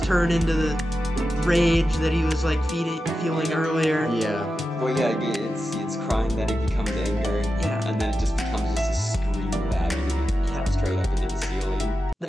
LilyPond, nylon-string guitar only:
\new Staff \with { instrumentName = "Nylon-string guitar" } { \time 4/4 \key a \dorian \tempo 4 = 79 <fis a'>8 d'8 b8 c'16 d'16 a'8 b8 a'8 b8 | <e gis'>8 e'16 fis'16 d'8 fis'8 d8 g8 e'8 g8 | <a, e'>8 g8 c'8 g8 c'8 e'8 c'8 e'8 | <fis g'>8 ais8 d'16 e'16 ais8 d'16 e'16 g'8 e'8 g'8 | }